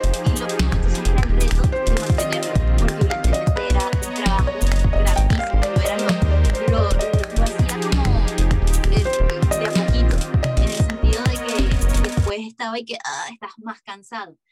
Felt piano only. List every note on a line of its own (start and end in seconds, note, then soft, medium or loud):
0.00 0.33 C5 loud
1.72 2.16 C5 medium
2.18 3.13 D#5 loud
3.10 3.34 F5 loud
3.33 3.57 D#5 loud
3.56 3.99 B4 medium
4.47 4.95 C#5 loud
4.93 5.15 D#5 loud
5.16 5.21 G5 loud
5.39 5.63 F5 loud
5.62 5.84 D5 loud
5.85 6.06 D#5 loud
6.08 6.30 D#5 loud
6.30 6.36 D5 medium
6.53 6.78 C5 medium
6.76 7.01 D5 medium
6.99 7.65 D#5 medium
9.05 9.53 C5 loud
9.51 10.41 D#5 loud
10.43 12.00 D#5 loud